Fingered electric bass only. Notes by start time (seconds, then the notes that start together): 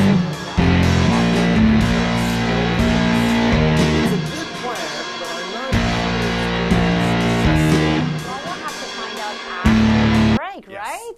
0.57 F1
1.08 A#1
1.57 D1
1.81 A#1
2.79 A#1
3.52 D#2
5.73 A#1
6.71 A#1
7.45 D#2
9.66 D1